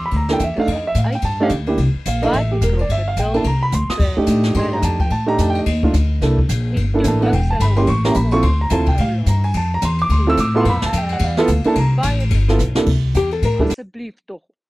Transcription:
Already playing: E2
0.06 B5
0.11 D2, kick, ride
0.16 A#5
0.29 A#3 D4 E4 A4, snare
0.33 G5
0.39 E2, kick, hi-hat pedal, ride
0.44 E5
0.56 A3 D4 D#4 A4 F5, muted upright bass stroke, ride
0.67 F2, kick, ride
0.72 D#5
0.87 E5
0.94 A2 F5, kick, hi-hat pedal, ride
1.12 G5, ride
1.22 G2 A5, kick, ride
1.40 A3 D4 D#4 G4 F5
1.49 D2, kick, hi-hat pedal, ride
1.66 A#3 D4 E4 G4, ride
1.78 C2, kick, ride
1.94 muted upright bass stroke
2.05 A#1 F5, kick, hi-hat pedal, ride
2.22 A#3 D4 E4 A4 D#5, ride
2.33 A1 E5, kick, ride
2.52 G4
2.61 E1 A#4, kick, hi-hat pedal, ride
2.79 D5, ride
2.89 G1 E5, kick, ride
3.08 F5
3.17 A#1 G5, kick, hi-hat pedal, ride
3.34 A#3 D4 E4 A4 A5, ride
3.44 C2 A#5, kick, ride
3.63 B5
3.72 D2 C6, hi-hat pedal
3.89 D#6, muted upright bass stroke, snare
4.00 F2, kick, crash
4.17 A3 D4 D#4 G4, muted upright bass stroke
4.26 A2, kick, hi-hat pedal, ride
4.43 snare, ride
4.54 G2 A3 D4 D#4 G4 C6, kick, ride
4.73 A#5
4.82 F2 A5, kick, hi-hat pedal, ride
4.99 G5, kick, ride
5.10 A2 A5, ride
5.26 A3 D4 D#4 G4 A#5
5.38 F2 A5, kick, hi-hat pedal, ride
5.50 G5
5.55 ride
5.59 D#5
5.66 D#2, kick, ride
5.83 A3 D4 D#4 F4, kick
5.94 D2, hi-hat pedal, ride
6.21 C2 A#3 D4 E4 A4, kick, snare, ride
6.38 kick
6.49 A#1, kick, hi-hat pedal, ride
6.76 G1, kick, ride
6.94 A#3 D4 E4 A4
7.04 A1, kick, hi-hat pedal, ride
7.08 A5
7.21 B3 D4 E4 A4 F#5, ride
7.32 E1 G5, kick, ride
7.50 A5
7.60 G1 B5, kick, hi-hat pedal, ride
7.76 A#3 C#4 E4 G4 C6, ride
7.87 A1 C#6, kick, ride
8.04 A#3 C#4 E4 G4 A#5, snare
8.14 A#1 B5, kick, hi-hat pedal, ride
8.31 C4 E4 F4 A4 C#6, ride
8.42 D2 C6, kick, ride
8.61 A#5
8.70 F2 C4 E4 F4 A4 A5, kick, hi-hat pedal, ride
8.79 D2
8.86 C2 G5, kick, ride
8.98 A2 F5, kick, ride
9.26 G2 A#5, kick, hi-hat pedal, ride
9.43 G#5, ride
9.54 F2 A5, kick, ride
9.74 A#5
9.81 E2 C6, kick, hi-hat pedal, ride
9.98 D6, ride
10.09 D2 C6, kick, ride
10.27 C4 E4 F4 A4 E6
10.37 A2 D6, kick, hi-hat pedal, ride
10.55 B3 E4 F4 A4 C6
10.65 G2, kick, ride
10.70 F2 B5
10.82 D2, snare
10.86 A5
10.93 F2, kick, hi-hat pedal, ride
10.97 G5
11.09 F#5, ride
11.19 E2, kick, ride
11.24 F5
11.37 B3 E4 F4 A4, snare
11.47 D2, kick, hi-hat pedal, ride
11.64 A#3 D4 E4 A4 A5, muted upright bass stroke, ride
11.75 C2 A#5, kick, ride
12.03 A1, kick, hi-hat pedal, ride
12.20 ride
12.31 G1, kick, ride
12.48 B3 E4 F4 A4, snare
12.59 B1, hi-hat pedal
12.75 C3 A#3 D4 E4 A4, snare
12.86 C2, kick, crash
13.14 E2 G4, kick, hi-hat pedal, ride
13.31 A4, ride
13.42 A2 A#4, kick, ride
13.59 G3 A#3 D4 E4 A4, kick
13.70 G2, hi-hat pedal, ride

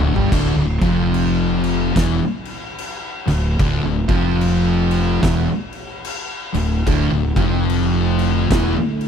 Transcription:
Already playing: D3 A3 D4
0.00 D1 D2 D3
0.15 G1 G2 G3, floor tom
0.32 D1 D2 D3, kick, crash
0.56 D1 D2
0.81 F1 F2 F3, kick, crash
1.14 crash
1.64 crash
1.96 E1 E2 E3, kick, snare, crash
2.45 crash
2.78 crash
3.27 D1 D2, snare, crash
3.59 D1 D2 D3, kick, crash
3.84 D1 D2
4.09 F1 F2 F3, kick, crash
4.41 crash
4.91 crash
5.22 E1 E2 E3, kick, snare, crash
5.73 crash
6.05 crash
6.54 D1 D2, crash
6.87 D1 D2 D3 A3 E4, kick, crash
7.12 D1 D2
7.36 F1 F2 F3, kick, crash
7.70 crash
8.19 crash
8.50 E1 E2 E3, kick, snare, crash
9.01 crash

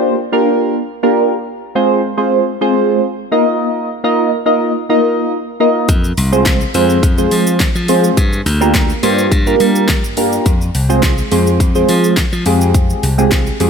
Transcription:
Already playing: A#3 D4 F4 G4 C5
0.32 A#3 D4 F4 G4 A#4
1.03 A#3 D4 F4 G4 A#4
1.75 G#3 C4 F4 G#4 C5
2.17 G#3 C4 F4 G#4 C5
2.61 G#3 C4 F4 G#4 C5
3.32 A#3 D#4 F4 A#4 D#5
4.04 A#3 D#4 F4 A#4 D#5
4.46 A#3 D#4 F4 A#4 D#5
4.89 A#3 D#4 F4 A#4 D#5
5.60 A#3 D#4 F4 A#4 D#5
5.89 F2, kick, closed hi-hat, shaker
6.04 shaker
6.17 C2, open hi-hat, shaker
6.32 G#3 C4 F4 G#4 C5, shaker
6.46 kick, snare, clap, closed hi-hat, shaker
6.61 shaker
6.74 F2 G#3 C4 F4 G#4 C5, open hi-hat, shaker
6.90 shaker
7.03 F2, kick, closed hi-hat, shaker
7.18 G#3 C4 F4 G#4 C5, shaker
7.31 F3, open hi-hat, shaker
7.47 shaker
7.60 kick, snare, clap, closed hi-hat, shaker
7.75 F3, shaker
7.88 G#3 C4 F4 G#4 C5, open hi-hat, shaker
8.04 shaker
8.17 G2, kick, closed hi-hat, shaker
8.33 shaker
8.46 D2, open hi-hat, shaker
8.61 A#3 D4 F4 G4 A#4, shaker
8.74 kick, snare, clap, closed hi-hat, shaker
8.90 shaker
9.03 G2 A#3 D4 F4 G4 C5, open hi-hat, shaker
9.18 shaker
9.32 G2, kick, closed hi-hat, shaker
9.47 A#3 D4 F4 G4 A#4, shaker
9.60 G3, open hi-hat, shaker
9.75 shaker
9.89 kick, snare, clap, closed hi-hat, shaker
10.04 G2, shaker
10.17 A#3 D4 F4 G4 A#4, open hi-hat, shaker
10.32 shaker
10.46 F2, kick, closed hi-hat, shaker
10.61 shaker
10.75 C2, open hi-hat, shaker
10.89 G#3 C4 F4 G#4 C5, shaker
11.03 kick, snare, clap, closed hi-hat, shaker
11.18 shaker
11.31 F2 G#3 C4 F4 G#4 C5, open hi-hat, shaker
11.47 shaker
11.60 F2, kick, closed hi-hat, shaker
11.75 G#3 C4 F4 G#4 C5, shaker
11.89 F3, open hi-hat, shaker
12.04 shaker
12.17 kick, snare, clap, closed hi-hat, shaker
12.33 F3, shaker
12.46 F2 G#3 C4 F4 G4 G#4, open hi-hat, shaker
12.61 shaker
12.74 kick, closed hi-hat, shaker
12.90 shaker
13.03 C2, open hi-hat, shaker
13.18 G#3 C4 F4 G4 G#4, shaker
13.32 kick, snare, clap, closed hi-hat, shaker
13.47 shaker
13.60 F2 G#3 C4 F4 G4 G#4, open hi-hat, shaker

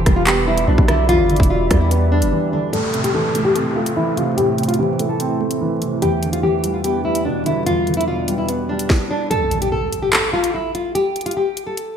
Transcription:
Already playing: E2 D3 E3 G4 D5 E5 B5
0.06 E1 G3, kick, cross-stick, closed hi-hat
0.16 F4
0.27 B3 G4, clap, closed hi-hat
0.47 G3 E4
0.57 closed hi-hat
0.67 B1 B2 D4
0.78 B1, kick
0.88 D3 E4, cross-stick, closed hi-hat
1.09 E2 F4, closed hi-hat
1.19 G1
1.30 D3, closed hi-hat
1.36 E1 E4, kick, closed hi-hat
1.43 closed hi-hat
1.50 B2 F4
1.71 E2 G3, kick, cross-stick, closed hi-hat
1.81 E4
1.91 B3, closed hi-hat
2.12 G3 D4
2.22 G1, closed hi-hat
2.33 E3
2.53 D3 D4
2.73 A2 A3 E4 A4 C5 E5, closed hi-hat, downlifter
2.93 C3, closed hi-hat
3.04 G4, closed hi-hat
3.14 E3 A4
3.35 A3, closed hi-hat
3.45 G4
3.55 C4 A4, closed hi-hat
3.76 A3 F4
3.86 closed hi-hat
3.97 E3 E4
4.17 C3 F4, closed hi-hat
4.37 A2 G4, closed hi-hat
4.58 C3, closed hi-hat
4.63 closed hi-hat
4.68 F4, closed hi-hat
4.74 closed hi-hat
4.79 E3 G4
4.99 A3, closed hi-hat
5.09 A4
5.20 C4, closed hi-hat
5.40 A3
5.51 closed hi-hat
5.61 E3
5.81 C3, closed hi-hat
6.02 E2 G3 D4 G4 B4, closed hi-hat
6.23 D3, closed hi-hat
6.33 F4, closed hi-hat
6.43 E3 G4
6.64 G3, closed hi-hat
6.74 F4
6.84 B3 G4, closed hi-hat
7.05 G3 E4
7.15 closed hi-hat
7.25 B2 D4
7.46 D3 E4, closed hi-hat
7.66 E2 F4, closed hi-hat
7.87 D3, closed hi-hat
7.94 E4, closed hi-hat
8.01 closed hi-hat
8.08 B2 F4
8.28 G3, closed hi-hat
8.38 E4
8.49 B3, closed hi-hat
8.69 G3 D4
8.79 closed hi-hat
8.90 kick, snare
9.10 D4
9.30 A4, closed hi-hat, impact
9.51 closed hi-hat
9.62 G4, closed hi-hat
9.72 A4
9.93 closed hi-hat
10.02 G4
10.13 A4, clap, closed hi-hat
10.33 F4
10.44 closed hi-hat
10.54 E4
10.75 F4, closed hi-hat
10.95 G4, closed hi-hat
11.16 closed hi-hat
11.21 closed hi-hat
11.26 F4, closed hi-hat
11.31 closed hi-hat
11.37 G4
11.57 closed hi-hat
11.67 A4
11.77 closed hi-hat

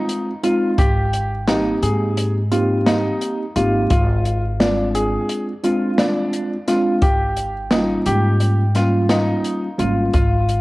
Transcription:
Already playing: G#3 C4 D#4 F4
0.09 closed hi-hat
0.43 G#3 C4 D#4 F4, closed hi-hat
0.78 G#1 G4, kick, closed hi-hat
1.13 closed hi-hat
1.48 A#3 C4 D#4 G4, snare, closed hi-hat
1.82 G#2 G#4, closed hi-hat
2.17 closed hi-hat
2.52 A#3 C4 D#4 F4 G4, closed hi-hat
2.86 D#4, snare, closed hi-hat
3.21 closed hi-hat
3.56 G#1 A#3 C4 D#4 F4 G4, closed hi-hat
3.90 G#1 F4, kick, closed hi-hat
4.25 closed hi-hat
4.60 G#3 C4 D4 F4, snare, closed hi-hat
4.95 G#4, closed hi-hat
5.29 closed hi-hat
5.64 G#3 C4 D4 F4, closed hi-hat
5.98 D4, snare, closed hi-hat
6.33 closed hi-hat
6.68 G#3 C4 D4 F4, snare, closed hi-hat
7.02 G#1 G4, kick, closed hi-hat
7.37 closed hi-hat
7.71 G3 A#3 C#4 D#4 F4, snare, closed hi-hat
8.06 G#2 G4, closed hi-hat
8.40 closed hi-hat
8.75 G3 A#3 C#4 F4, snare, closed hi-hat
9.09 D#4, snare, closed hi-hat
9.44 closed hi-hat
9.78 G#1 G3 A#3 C#4 F4, closed hi-hat
10.13 G#1 F4, kick, closed hi-hat
10.49 closed hi-hat

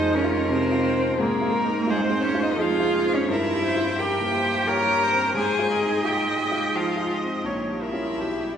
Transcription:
Already playing: F2 D#4 F4 C5 D#5
0.01 G#3
0.14 C#4 A#4 C#5
0.24 F4
0.49 C3 C4 C5
0.72 F4
0.96 C4
1.18 G#2 A#3 G#4 A#4
1.41 F4
1.52 A#4
1.64 D#4
1.87 G#3 F4 G#4 C5
2.05 C4 C5
2.09 G#3
2.23 C#4 C#5
2.34 F4
2.42 D#4 D#5
2.57 F3 F4 G#4
2.61 F5
2.80 F4
3.06 C4
3.14 C#4 C#5
3.29 G2 E4 A#4
3.33 E5
3.53 G4
3.64 C5
3.77 F4
3.99 G4 A#4 G5
4.20 A#3
4.33 C5
4.45 G4
4.67 G3 A#4 C#5 A#5
4.89 G4
5.03 C5
5.12 C4
5.34 G#2 G#4 C5 G#5
5.59 F4
5.73 D#5
5.82 D#4
6.05 F4 G4 G5
6.28 G#3
6.51 F4
6.75 F3 F4 F5
6.96 F4
7.22 C4
7.44 A#1 C#5
7.68 G3
7.81 E4 A#4 E5
7.92 C#4 F4
8.18 B1 G4
8.41 G3
8.53 D5

